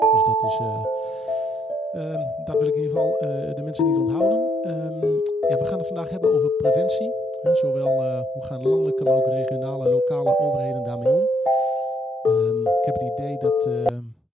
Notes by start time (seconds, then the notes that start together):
0.02 A4 A5
0.44 E5
0.85 C5
1.28 E5
1.70 D5
2.14 E5
2.54 A4
2.96 C5 E5
3.79 E4
4.21 C5 E5
5.03 G#4
5.43 B4 E5
6.24 A4
6.64 C5 E5
7.46 C5
7.85 C5 E5
8.65 G4
9.06 C5 E5
9.86 B4
10.26 D5 G5
11.06 C5
11.46 E5 G5
12.25 A4
12.66 C5 F5
13.44 A4
13.86 C5 F5